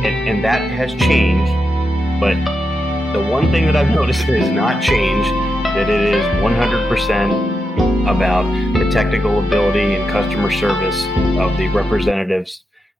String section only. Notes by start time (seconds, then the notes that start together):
Already playing: C3 A3 G4 A4
1.00 D3 C4 F#4 A4
4.39 F3 E4 G4
7.78 F#3 C4 G#4 A#4
8.75 F3 C4 G4 A4
10.68 F4